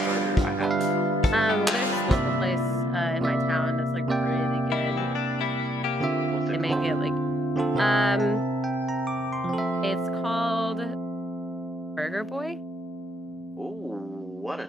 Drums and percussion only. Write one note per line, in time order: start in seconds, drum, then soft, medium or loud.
0.37 kick medium
0.80 closed hi-hat medium
1.24 kick medium
1.24 closed hi-hat medium
1.68 clap loud
2.11 kick loud
2.11 closed hi-hat medium